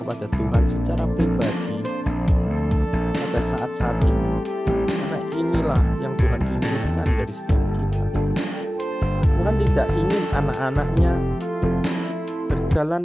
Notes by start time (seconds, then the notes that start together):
Already playing: F3 A3 C4 E4 A4 E5 D6
0.11 closed hi-hat, tambourine
0.32 C2, tambourine
0.53 A#1 F3 A#3 C4 D4 A4 D5 A5 C6, kick, closed hi-hat, tambourine
0.98 closed hi-hat, tambourine
1.18 A#1 F3 A#3 C4 D4 A4, tambourine
1.41 snare, closed hi-hat, tambourine
1.84 C5, closed hi-hat, tambourine
2.06 A#1, tambourine
2.27 A4, kick, closed hi-hat, tambourine
2.49 D2
2.71 kick, closed hi-hat, tambourine
2.93 A#1, tambourine
3.15 snare, closed hi-hat, tambourine
3.37 A#1
3.58 closed hi-hat, tambourine
3.80 A1, tambourine
4.01 G3 A3 C4 E4 G4 A4 E5 G5 A5 C6, kick, closed hi-hat, tambourine
4.45 G4, closed hi-hat, tambourine
4.66 A1 E3 G3 C4 E4 G4, closed hi-hat, tambourine
4.88 snare, closed hi-hat, tambourine
5.32 A#4, closed hi-hat, tambourine
5.54 A1, tambourine
5.68 A#4
5.75 A1 A4, kick, closed hi-hat, tambourine
6.19 A2, kick, closed hi-hat, tambourine
6.40 C2, tambourine
6.62 A2 A4, snare, closed hi-hat, tambourine
6.84 E2
7.06 A2, kick, closed hi-hat, tambourine
7.28 tambourine
7.48 G1 G3 A#3 D4 F4 A4, kick, closed hi-hat, tambourine
7.93 closed hi-hat, tambourine
8.13 G1 G3 A#3 D4 F4 A4, tambourine
8.36 snare, closed hi-hat, tambourine
8.80 C5, closed hi-hat, tambourine
9.01 G1, tambourine
9.23 A4, kick, closed hi-hat, tambourine
9.45 C2
9.67 kick, closed hi-hat, tambourine
9.88 G1, tambourine
10.10 snare, closed hi-hat, tambourine
10.32 G1
10.53 A4 E5 C6, closed hi-hat, tambourine
10.75 F1, tambourine
10.97 F3 A3 C4 E4 G4 A4, kick, closed hi-hat, tambourine
11.41 F4, closed hi-hat, tambourine
11.61 F1 F3 A3 C4 E4 A4, tambourine
11.84 E4, snare, closed hi-hat, tambourine
12.27 G5, closed hi-hat, tambourine
12.50 F1, tambourine
12.71 F1, kick, closed hi-hat, tambourine